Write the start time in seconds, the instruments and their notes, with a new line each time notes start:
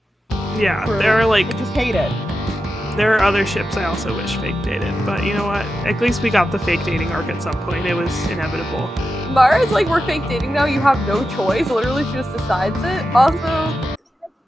0.31 fingered electric bass G1, distorted electric guitar G2 D3 G3, tanpura D3, transistor combo organ A#3 F4 G4 D5, kick, floor tom
0.84 fingered electric bass G1, distorted electric guitar G2 D3 G3, floor tom
0.96 tanpura G3
1.21 distorted electric guitar G2 D3 G3, floor tom
1.39 fingered electric bass G2
1.54 tanpura G3, muted distorted electric guitar stroke
1.75 fingered electric bass A#1, kick
1.93 distorted electric guitar G2 D3 G3, floor tom
2.11 tanpura G2, mid tom
2.28 fingered electric bass G1, distorted electric guitar G2 D3 G3, floor tom
2.47 kick, snare
2.64 distorted electric guitar G2 D3 G3, floor tom
2.77 tanpura D3
2.84 fingered electric bass D2
3.01 mid tom
3.19 fingered electric bass G1, distorted electric guitar G2 D3 G3, kick, floor tom
3.40 tanpura G3
3.73 fingered electric bass D2, distorted electric guitar G2 D3 G3, floor tom
3.93 snare
4.03 tanpura G3
4.09 distorted electric guitar G2 D3 G3, floor tom, mid tom
4.27 fingered electric bass C2
4.46 muted distorted electric guitar stroke
4.64 fingered electric bass G2, tanpura G2, kick
4.82 distorted electric guitar G2 D3 G3, floor tom
5.00 mid tom
5.17 fingered electric bass D2, distorted electric guitar G2 D3 G3, floor tom
5.25 tanpura D3
5.38 snare
5.55 distorted electric guitar G2 D3 G3, floor tom
5.72 fingered electric bass A#1
5.87 tanpura G3, mid tom
6.08 fingered electric bass G1, distorted electric guitar G2 D3 G3, kick, floor tom
6.49 tanpura G3
6.62 fingered electric bass G1, distorted electric guitar G2 D3 G3, floor tom
6.98 distorted electric guitar G2 D3 G3, floor tom
7.10 tanpura G2
7.16 fingered electric bass G2
7.34 muted distorted electric guitar stroke
7.52 fingered electric bass A#1, kick
7.70 distorted electric guitar G2 D3 G3, tanpura D3, floor tom
7.89 mid tom
8.06 fingered electric bass G1, distorted electric guitar G2 D3 G3, floor tom
8.24 kick, snare
8.35 tanpura G3
8.43 distorted electric guitar G2 D3 G3, floor tom
8.59 fingered electric bass D2
8.79 mid tom
8.97 fingered electric bass G1, distorted electric guitar G2 D3 G3, tanpura G3, kick, floor tom
9.51 fingered electric bass D2, distorted electric guitar G2 D3 G3, floor tom
9.57 tanpura G2
9.71 snare
9.87 distorted electric guitar G2 D3 G3, floor tom, mid tom
10.03 fingered electric bass C2
10.20 tanpura D3, muted distorted electric guitar stroke
10.40 fingered electric bass G2, kick
10.58 distorted electric guitar G2 D3 G3, floor tom
10.77 tanpura G3, mid tom
10.94 fingered electric bass D2, distorted electric guitar G2 D3 G3, floor tom
11.14 snare
11.31 distorted electric guitar G2 D3 G3
11.45 fingered electric bass A#1, tanpura G3, snare
11.66 snare
11.83 fingered electric bass G1, distorted electric guitar D3 A3 D4, transistor combo organ A3 D4, kick, floor tom
12.04 tanpura G2
12.37 fingered electric bass G1, distorted electric guitar D3 A3 D4, floor tom
12.65 tanpura D3
12.75 distorted electric guitar D3 A3 D4, floor tom
12.92 fingered electric bass G2
13.12 muted distorted electric guitar stroke
13.28 fingered electric bass F1, tanpura G3, kick
13.47 distorted electric guitar D3 A3 D4, floor tom
13.66 mid tom
13.82 fingered electric bass G1, distorted electric guitar D3 A3 D4, floor tom
13.90 tanpura G3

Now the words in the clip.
Yeah, True. there are like I just hate it. there are other ships I also wish fake dated, but you know what? At least we got the fake dating arc at some point. It was inevitable. Mara's like, we're fake dating now. You have no choice. Literally, she just decides it. Also,